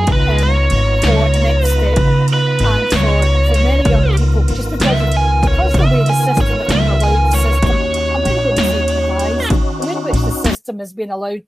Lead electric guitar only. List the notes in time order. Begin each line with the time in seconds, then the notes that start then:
0.12 B4
0.43 C#5
1.67 B4
2.33 B4
2.64 B4
2.96 C#5
4.85 E5
5.17 G#5
5.47 C#5
5.79 E5
6.09 G#5
6.41 C#5
6.72 E5
7.03 G#5
7.34 C#5
7.66 C#5